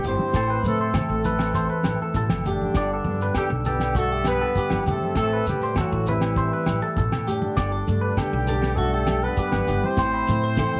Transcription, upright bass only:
0.04 0.15 G1 medium
0.34 0.57 A1 medium
0.63 0.98 A2 medium
1.09 1.67 A1 medium
1.83 1.95 A1 medium
2.14 2.26 A1 medium
2.30 2.64 F#1 medium
2.75 2.98 G1 medium
3.04 3.28 G2 medium
3.50 4.42 B1 medium
4.71 4.83 G1 medium
4.86 4.98 E2 medium
5.15 5.39 A1 medium
5.47 5.81 A2 medium
5.92 6.49 A1 medium
6.67 6.79 A1 medium
6.97 7.09 A1 medium
7.13 7.47 A2 medium
7.57 7.80 G1 medium
7.88 8.11 G2 medium
8.33 9.25 B1 loud
9.53 9.65 G1 medium
9.68 9.80 G1 medium
9.98 10.21 A1 medium
10.28 10.63 A2 medium
10.74 10.79 A1 medium

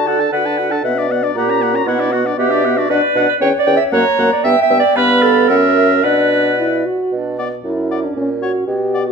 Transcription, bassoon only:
0.00 0.26 D3 medium
0.33 0.78 D3 medium
0.84 1.30 B2 medium
1.35 1.81 A#2 medium
1.87 2.32 B2 medium
2.38 2.84 B2 medium
2.89 3.01 B2 medium
3.15 3.27 B2 medium
3.41 3.53 E2 medium
3.67 3.79 E2 medium
3.93 4.04 F#2 medium
4.18 4.30 F#2 medium
4.45 4.56 G2 medium
4.70 4.82 G2 medium
4.96 5.45 G2 medium
5.49 6.03 F#2 medium
6.04 6.84 B2 medium
7.12 7.56 B2 medium
7.64 8.08 F#2 soft
8.16 8.59 A#2 soft
8.68 9.11 B2 soft

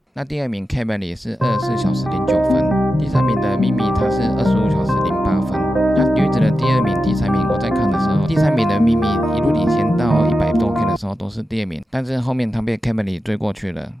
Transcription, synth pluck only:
1.41 2.50 C3 medium
1.84 2.70 G3 medium
2.28 3.37 C5 medium
2.50 3.58 C4 medium
2.71 3.58 G3 medium
2.93 4.02 D#3 medium
3.15 4.23 C3 medium
3.59 4.44 G3 medium
4.01 5.10 C5 medium
4.24 5.33 C4 medium
4.45 5.31 G3 medium
4.67 5.76 D#3 medium
4.88 5.97 C3 medium
5.32 6.18 G3 medium
5.75 6.84 C5 medium
5.97 7.06 C4 medium
6.20 7.05 G3 medium
6.41 7.49 D#3 medium
6.63 7.72 C3 medium
7.06 7.93 G3 medium
7.50 8.37 C5 medium
7.71 8.37 C4 medium
7.94 8.37 G3 medium
8.15 8.36 D#3 medium
8.37 9.45 D#3 medium
8.80 9.66 A#3 medium
9.23 10.32 D#5 medium
9.46 10.54 D#4 medium
9.67 10.53 A#3 loud
9.89 10.96 F3 medium
10.10 10.96 D#3 medium
10.54 10.96 A#3 medium

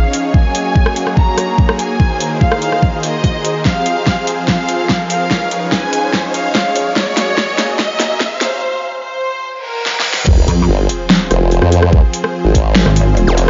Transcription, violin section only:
0.00 0.26 F5 medium
0.34 1.09 G#5 loud
1.17 1.71 A#5 loud
1.79 2.33 G#5 medium
2.41 2.95 F5 loud
3.03 3.57 D#5 loud
3.65 4.40 F5 loud
4.48 5.02 F5 medium
5.10 5.64 F5 loud
5.72 6.26 G#5 loud
6.34 6.88 F5 loud
6.96 7.71 C#5 loud
7.79 8.33 D#5 loud
8.41 8.95 C5 loud
9.03 9.57 C5 loud
9.65 10.19 A#4 loud

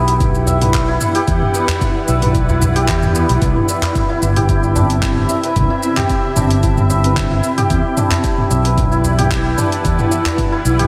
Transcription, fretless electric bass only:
0.00 0.97 B1 medium
1.28 1.39 E2 loud
2.08 2.88 B1 medium
2.88 3.25 E2 medium
3.29 3.39 B1 medium
3.42 3.53 C2 medium
4.22 5.26 G1 medium
5.56 5.68 C2 loud
6.36 7.40 G1 medium
7.70 7.82 E2 loud
8.51 9.54 B1 medium
9.85 9.96 E2 medium
10.65 10.87 B1 medium

